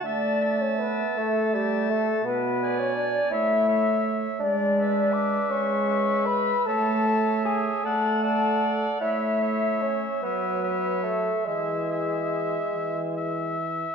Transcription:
<<
  \new Staff \with { instrumentName = "Oboe" } { \time 6/8 \key a \mixolydian \tempo 4. = 52 a''8 a''4. a''4 | r8 gis''4 e''8 e''4 | \key e \mixolydian r8 e''4. e''4 | e''8 e''4 fis''8 fis''4 |
e''8 e''4 e''8 e''4 | e''8 e''4. e''4 | }
  \new Staff \with { instrumentName = "Flute" } { \time 6/8 \key a \mixolydian d''8. cis''16 b'8 a'8 g'8 a'8 | b'8. cis''16 d''8 e''4~ e''16 r16 | \key e \mixolydian d''4 d'''8 cis'''4 b''8 | a''4 gis''8 a''4. |
e''4 cis''8 b'4 a'8 | gis'2~ gis'8 r8 | }
  \new Staff \with { instrumentName = "Clarinet" } { \time 6/8 \key a \mixolydian e''8 e''4. e''4 | r8 d''4 cis''8 cis''4 | \key e \mixolydian r8 b'4. b'4 | cis''8 cis''4 d''8 d''4 |
cis''8 cis''4 cis''8 cis''4 | e''8 e''4. e''4 | }
  \new Staff \with { instrumentName = "Bassoon" } { \time 6/8 \key a \mixolydian d'8. cis'16 b8 a8 g8 a8 | b8. cis'16 d'8 e'4~ e'16 r16 | \key e \mixolydian d'4 d'8 cis'4 b'8 | a'4 gis'8 a'4. |
e'4 cis'8 b4 a8 | gis2~ gis8 r8 | }
  \new Staff \with { instrumentName = "French horn" } { \clef bass \time 6/8 \key a \mixolydian a4. a4. | b,4. a4. | \key e \mixolydian gis4. gis4. | a4. a4. |
a4. fis4. | e4. e4. | }
>>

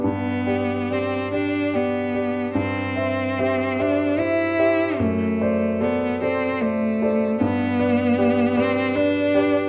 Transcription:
<<
  \new Staff \with { instrumentName = "Grand piano" } { \time 6/8 \key g \major \tempo 4. = 50 g,8 <g' d''>8 <g' d''>8 <g' d''>8 <g' d''>8 <g' d''>8 | g,8 <c'' e''>8 <g' c'' e''>8 <g' c'' e''>8 <c'' e''>8 <g' c'' e''>8 | fis,8 <c'' d''>8 <a' c'' d''>8 <a' c'' d''>8 <c'' d''>8 <a' c'' d''>8 | g,8 <b' d''>8 <g' b' d''>8 <g' b' d''>8 <b' d''>8 <g' b' d''>8 | }
  \new Staff \with { instrumentName = "Cello" } { \time 6/8 \key g \major b4 c'8 d'8 b4 | c'4. d'8 e'4 | a4 b8 c'8 a4 | b4. c'8 d'4 | }
>>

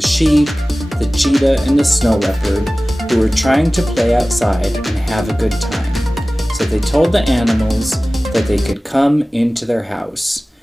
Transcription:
<<
  \new Staff \with { instrumentName = "Synth pluck" } { \time 4/4 \key d \minor \tempo 4 = 137 d''16 d'16 d''16 d'16 d'16 f''16 d'16 d'16 f''16 d'16 d'16 d''16 d'16 r16 d'16 d'16 | f''16 a'16 f''16 a'16 a'16 a''16 a'16 a'16 a''16 a'16 a'16 f''16 a'16 r16 a'16 a'16 | d''16 f'16 d''16 f'16 f'16 f''16 f'16 f'16 f''16 f'16 f'16 d''16 f'16 r16 f'16 f'16 | f''16 bes'16 f''16 bes'16 bes'16 a''16 bes'16 bes'16 bes''16 bes'16 bes'16 c'''16 bes'16 r16 bes'16 bes'16 |
c''16 c'16 c''16 c'16 c'16 e''16 c'16 c'16 e''16 c'16 c'16 c''16 c'16 r16 c'16 c'16 | }
  \new Staff \with { instrumentName = "Synth pluck" } { \clef bass \time 4/4 \key d \minor d16 r16 f16 a16 d'16 r16 a16 f16 d16 r16 f16 a16 d'16 r16 a16 f16 | d16 r16 f16 a16 d'16 r16 a16 f16 d16 r16 f16 a16 d'16 r16 a16 f16 | d16 r16 f16 bes16 d'16 r16 bes16 f16 d16 r16 f16 bes16 d'16 r16 bes16 f16 | d16 r16 f16 bes16 d'16 r16 bes16 f16 d16 r16 d'16 d'16 d16 d'16 f16 d'16 |
c16 r16 d16 g16 c'16 r16 g16 d16 c16 r16 d16 g16 c'16 r16 g16 d16 | }
  \new Staff \with { instrumentName = "Analog synth bass" } { \clef bass \time 4/4 \key d \minor r8 d,8 r8 d,8 r8 d,8 r8 d,8 | r8 d,8 r8 d,8 r8 d,8 r8 d,8 | r8 bes,,8 r8 bes,,8 r8 bes,,8 r8 bes,,8 | r8 bes,,8 r8 bes,,8 r8 bes,,8 r8 bes,,8 |
r8 c,8 r8 c,8 r8 c,8 r8 c,8 | }
  \new DrumStaff \with { instrumentName = "Drums" } \drummode { \time 4/4 <cymc hh bd>16 hh16 hho16 hh16 <hc hh bd>16 hh16 hho16 hh16 <hh bd>16 hh16 hho16 hh16 <hc hh bd>16 hh16 hho16 hh16 | <hh bd>16 hh16 hho16 hh16 <hc hh bd>16 hh16 <hc hho bd>16 hh16 <hh bd>16 hh16 hho16 hh16 <hc hh bd>16 hh16 hho16 hh16 | <hh bd>16 hh16 hho16 hh16 <hc hh bd>16 hh16 hho16 hh16 <hh bd>16 hh16 hho16 hh16 <hc hh bd>16 hh16 hho16 hh16 | <hh bd>16 hh16 hho16 hh16 <hc hh bd>16 hh16 <hc hho bd>16 hh16 <hh bd>16 hh16 hho16 hh16 <hc hh bd>16 hh16 hho16 hh16 |
<hh bd>16 hh16 hho16 hh16 <hc hh bd>16 hh16 hho16 hh16 <hh bd>16 hh16 hho16 hh16 <hc hh bd>16 hh16 hho16 hh16 | }
>>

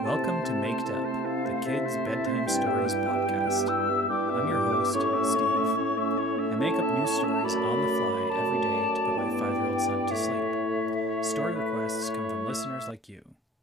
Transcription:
<<
  \new Staff \with { instrumentName = "Flute" } { \time 3/4 \key a \phrygian \tempo 4 = 71 a''4. f''8 e''4 | \key a \mixolydian g''4. e'''8 d'''4 | cis'''4. r8 a''4 | b''4 a''4 g''4 |
e''2~ e''8 r8 | }
  \new Staff \with { instrumentName = "Oboe" } { \time 3/4 \key a \phrygian a'16 c''16 a'16 c''16 a'16 c''16 a'16 c''16 a'16 c''16 a'16 c''16 | \key a \mixolydian g''16 e''16 g''16 e''16 g''16 e''16 g''16 e''16 g''16 e''16 g''16 e''16 | cis''16 e''16 cis''16 e''16 cis''16 e''16 cis''16 e''16 cis''16 e''16 cis''16 e''16 | d''4 d''4 d''4 |
cis''4 cis''8 b'8 cis''8 e''8 | }
  \new Staff \with { instrumentName = "Clarinet" } { \time 3/4 \key a \phrygian e'16 c'16 e'16 c'16 e'16 c'16 e'16 c'16 e'16 c'16 e'16 c'16 | \key a \mixolydian e'16 g'16 e'16 g'16 e'16 g'16 e'16 g'16 e'16 g'16 e'16 g'16 | e'16 cis'16 e'16 cis'16 e'16 cis'16 e'16 cis'16 e'16 cis'16 e'16 cis'16 | fis'4 fis'4 e'4 |
e'2~ e'8. r16 | }
  \new Staff \with { instrumentName = "French horn" } { \time 3/4 \key a \phrygian c'16 a16 c'16 a16 c'16 a16 c'16 a16 c'16 a16 c'16 a16 | \key a \mixolydian g16 b16 g16 b16 g16 b16 g16 b16 g16 b16 g16 b16 | cis'16 a16 cis'16 a16 cis'16 a16 cis'16 a16 cis'16 a16 cis'16 a16 | a4 a4 b4 |
a2~ a8. r16 | }
  \new Staff \with { instrumentName = "Bassoon" } { \clef bass \time 3/4 \key a \phrygian c4 c4 c4 | \key a \mixolydian g,4 g,4 g,4 | a,4 a,4 a,4 | fis,2 g,4 |
a,2~ a,8 r8 | }
>>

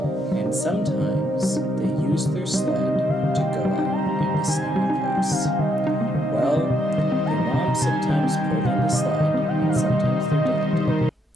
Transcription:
<<
  \new Staff \with { instrumentName = "Analog synth lead" } { \time 4/4 \key ees \major \tempo 4 = 108 c''4 ees''8 c''2 r8 | r8 ees''4 f''8 g''4 bes''4 | aes''4 g''8 f''8 ees''4. d''8 | ees''4 bes''4 aes''8 g''4 f''8 |
ees''4 g''16. f''32 ees''2 bes'8 | }
  \new Staff \with { instrumentName = "Analog synth pad" } { \time 4/4 \key ees \major << { bes'1 | c''1~ | c''1 | c''1~ |
c''1 | } \\ { <c g ees'>1~ | <c g ees'>1~ | <c g ees'>1 | <ees g ees'>1~ |
<ees g ees'>1 | } >> }
  \new Staff \with { instrumentName = "Analog synth bass" } { \clef bass \time 4/4 \key ees \major ees16 r16 g16 ees'16 r16 g16 ees16 ees16 ees16 r16 g16 ees'16 r16 g16 ees16 ees16 | ees16 r16 g16 ees'16 r16 g16 ees16 ees16 ees16 r16 g16 ees'16 r16 g16 ees16 ees16 | ees16 r16 g16 ees'16 r16 g16 ees16 ees16 ees16 r16 ees'16 bes16 ees16 r16 d'16 ees16 | c16 r16 ees16 c'16 r16 f16 c16 c16 c16 r16 ees16 c'16 r16 f16 c16 c16 |
c16 r16 ees16 c'16 r16 f16 c16 c16 c16 r16 ees16 c'16 r16 f16 c16 c16 | }
>>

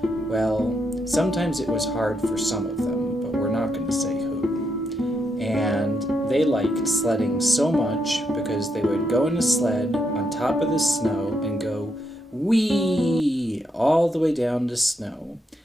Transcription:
\new Staff \with { instrumentName = "Felt piano" } { \time 4/4 \key b \dorian \tempo 4 = 109 e'4 b4 d'4 d'4 | e'4 b4 cis'4 cis'4 | e'4 b4 cis'4 cis'4 | e'4 b4 d'4 d'4 |
e'4 b4 d'4 d'4 | e'8 cis'4 r4. cis'8 b8 | }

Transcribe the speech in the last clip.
Well, sometimes it was hard for some of them, but we're not going to say who. And they liked sledding so much because they would go in a sled on top of the snow and go wee all the way down to snow.